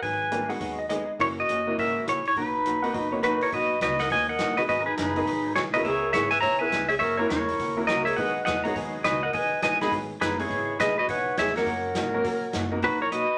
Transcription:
0.02 G#1 D#3 F#3 B3 D#4 G#4 B4 G#5, kick, open hi-hat
0.31 D#3 F#3 G3 A#3 B3 D4 D#4 F4 G#4, closed hi-hat
0.49 G#3 B3 D#4 F#4 F#5, open hi-hat
0.60 D#2 D#3 F#3 B3 D#4 G#4, kick, open hi-hat
0.79 D#5
0.89 D#3 F#3 G#3 B3 D#4 G#4 D#5, cross-stick, closed hi-hat
1.19 F#1 C#3 E3 A#3 C#4 E4 F#4 C#5, kick, open hi-hat
1.39 F#4 D#5
1.49 F#1 C#3 E3 A#3 C#4 F#4, closed hi-hat
1.67 A#3 C#4 E4 F#4
1.78 G#1 C#3 E3 A#3 C#4 F#4 A#4 E5, kick, open hi-hat
2.07 A#1 C#3 E3 A#3 C#4 E4 F#4 C#5, cross-stick, closed hi-hat
2.25 E4 C#5, open hi-hat
2.36 B1 B2 F#3 A#3 D#4 F#4 B4, kick, open hi-hat
2.65 B2 F#3 A#3 D#4 F#4, closed hi-hat
2.83 A#3 B3 D#4 F#4 F#5, open hi-hat
2.93 F#1 B2 F#3 A#3 D#4 F#4 D#5, kick, open hi-hat
3.12 A#3 B3 D#4 F#4 C#5
3.23 B2 F#3 A#3 D#4 F#4 B4, cross-stick, closed hi-hat
3.41 E4 A#4 C#5, open hi-hat
3.52 B1 B2 F#3 A#3 D#4 F#4 B4 D#5, kick, open hi-hat
3.81 C#2 B2 F#3 A#3 D#4 F#4 B4 D#5, snare, closed hi-hat
3.99 A#4 D#5 F#5, snare, open hi-hat
4.10 D#2 B2 F#3 A#3 D#4 F#4 B4 D#5 G#5, kick, open hi-hat
4.29 A#4 D#5 F#5
4.39 A#1 B2 F#3 A#3 D#4 F#4, snare, closed hi-hat
4.57 B3 D#4 F#4 G#4 B4 D#5, open hi-hat
4.69 G#1 D#3 F#3 B3 D#4 F#4 G#4 B4 D#5, kick, open hi-hat
4.81 C#4 A#4
4.86 D#4 G#4 B4
4.97 F#1 D#3 F#3 B3 D#4 G#4 B4, snare, closed hi-hat
5.16 B3 D#4 F#4 G#4 B4, open hi-hat
5.26 G#1 D#3 F#3 B3 D#4 G#4, kick, open hi-hat
5.55 B1 D#3 F#3 B3 D#4 F#4 G#4 C#5, snare, closed hi-hat
5.74 B3 C#4 E4 F#4 G#4 A#4 B4 D#5, open hi-hat
5.84 C#2 C#3 G#3 B3 E4 G#4 C#5 E5, kick, open hi-hat
6.13 G#1 C#3 G#3 B3 C#4 E4 G#4 B4 C#5 E5, snare, closed hi-hat
6.31 B4 E5 G#5, open hi-hat
6.41 B1 C#3 G#3 B3 E4 G#4 C#5 E5 A#5, kick, open hi-hat
6.59 B3 C#4 E4 G#4 B4 E5 G#5
6.71 C#2 C#3 G#3 B3 E4 G#4, snare, closed hi-hat
6.89 G#4 C#5 E5, open hi-hat
6.99 F#2 C#3 E3 A#3 C#4 F#4 A#4 C#5 E5, kick, open hi-hat
7.17 A#3 C#4 E4 F#4 A#4 C#5
7.29 E2 C#3 E3 A#3 C#4 E4 F#4 A#4 C#5, snare, closed hi-hat
7.48 open hi-hat
7.59 D#2 C#3 E3 A#3 C#4 F#4, kick, open hi-hat
7.77 A#3 C#4 E4 F#4 A#4
7.87 C#2 C#3 E3 A#3 C#4 F#4 A#4 D#5, snare, closed hi-hat
8.05 G#4 C#5 E5, open hi-hat
8.16 B1 B2 D#3 F#3 G#3 B3 D#4 F#4 G#4 B4 D#5 F#5, kick, open hi-hat
8.45 E2 B2 D#3 F#3 B3 D#4 G#4 B4 D#5 F#5, snare, closed hi-hat
8.64 G#3 B3 D#4 F#4 G#4 C#5 F#5 A#5, open hi-hat
8.75 D#2 B2 D#3 F#3 B3 D#4 G#4, kick, open hi-hat
9.04 C#2 B2 D#3 F#3 B3 D#4 F#4 G#4 B4 D#5, snare, closed hi-hat
9.23 A#4 D#5 F#5
9.33 B1 D#3 F#3 B3 D#4 G#4 B4 D#5 G#5, kick, open hi-hat
9.52 muted upright bass stroke
9.62 A#1 D#3 F#3 B3 D#4 G#4 B4 D#5 G#5, snare, closed hi-hat
9.81 G#3 B3 D#4 F#4 G#4 D#5 G#5 B5, snare, open hi-hat
9.92 G#1 D#3 F#3 B3 D#4 G#4, kick, open hi-hat
10.21 F#1 D#3 F#3 B3 D#4 G#4 B4, snare, closed hi-hat
10.39 G#3 B3 C#4 E4 G#4 C#5, open hi-hat
10.50 G#1 C#3 G#3 B3 E4 G#4, kick, open hi-hat
10.79 A#1 C#3 G#3 B3 E4 G#4 B4 D#5, snare, closed hi-hat
10.98 F#4 B4 D#5
11.08 B1 C#3 G#3 B3 E4 G#4 B4 C#5 F#5, kick, open hi-hat
11.37 E2 C#3 G#3 B3 E4 G#4 C#5 E5, snare, closed hi-hat
11.47 snare
11.55 F#3 A#3 C#4 F#4 A#4 C#5 F#5, snare, open hi-hat
11.66 F#2 C#3 F#3 A#3 C#4 F#4, kick, open hi-hat
11.95 G#2 C#3 F#3 A#3 C#4 F#4, snare, closed hi-hat
12.14 F#3 A#3 C#4 F#4 A#4
12.24 A#2 C#3 F#3 A#3 C#4 F#4, kick, open hi-hat
12.53 F#2 C#3 F#3 A#3 C#4 F#4, snare, closed hi-hat
12.72 A#3 B3 D#4 F#4 A#4
12.82 B1 B2 F#3 A#3 D#4 F#4 B4, kick, open hi-hat
13.02 E4 A#4 C#5
13.10 B2 F#3 A#3 D#4 F#4 B4 D#5, closed hi-hat

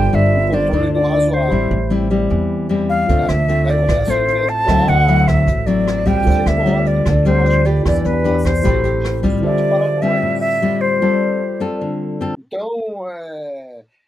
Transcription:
Already playing: G1 G3 F4 A4 C5 D5 G5
0.13 G1 D4 F4 C5 E5
0.52 D4 F4 C5 D5
0.71 D2 D3 D4 F4 C5
0.94 D5
1.34 C5
1.48 A1 A2 G3 C4 G4 C5 B5
1.52 E4 E5
1.71 A1
1.90 G3 C4 E4
2.10 G3 C4 E4
2.30 E2 E3
2.69 G3 C4 E4
2.89 F5
3.07 D2 D3 A3 C4 F4 A4 C5, kick, closed hi-hat
3.12 E5
3.29 D2 E5, cross-stick, closed hi-hat
3.48 A3 C4 F4, closed hi-hat
3.69 D5, closed hi-hat
3.88 A1 A2, kick, cross-stick, closed hi-hat
4.07 A3 C4 F4 A4 C5, closed hi-hat
4.11 E5
4.28 closed hi-hat
4.48 A5, closed hi-hat
4.65 D2 D3 F#4 A4 C5, kick, cross-stick, closed hi-hat
4.69 F#3 C4 E4 E5
4.88 D2 F#5, closed hi-hat
5.08 F#3 C4 E4, closed hi-hat
5.28 E5, kick, cross-stick, closed hi-hat
5.47 A1 A2, kick, closed hi-hat
5.66 F#3 C4 E4 D5, closed hi-hat
5.87 cross-stick, closed hi-hat
6.06 G3 C4 F4 G5, kick, closed hi-hat
6.24 D2 D3 F4 A4, kick, closed hi-hat
6.28 C5 D5
6.46 D2 E5, cross-stick, closed hi-hat
6.66 G3 C4 F4, closed hi-hat
6.86 D5, closed hi-hat
7.05 D2 D3, kick, cross-stick, closed hi-hat
7.25 G3 C4 F4 C5, closed hi-hat
7.43 F4 A4 D5, closed hi-hat
7.65 D4 G4 B4 D5, closed hi-hat
7.83 E2 E3 E4 G4 D5, kick, cross-stick, closed hi-hat
7.87 B4 D5
8.05 E2 B4, closed hi-hat
8.24 D4 G4 B4, closed hi-hat
8.45 C5, kick, cross-stick, closed hi-hat
8.62 A1 A3 C4 E4 G4 B4 B5, kick, closed hi-hat
8.84 C4 G4, closed hi-hat
9.05 cross-stick, closed hi-hat
9.23 G3 C4 F4, kick, closed hi-hat
9.40 D3 F4 G4
9.45 C5 D5 E5
10.02 G3 C4 F4 E5
10.22 A2
10.41 E5
10.62 G3 C4 F4
10.81 C5
10.99 G3 C4 F4 A4
11.03 C5 D5
11.60 C4 F4 A4
11.81 D3
12.21 C4 F4 A4

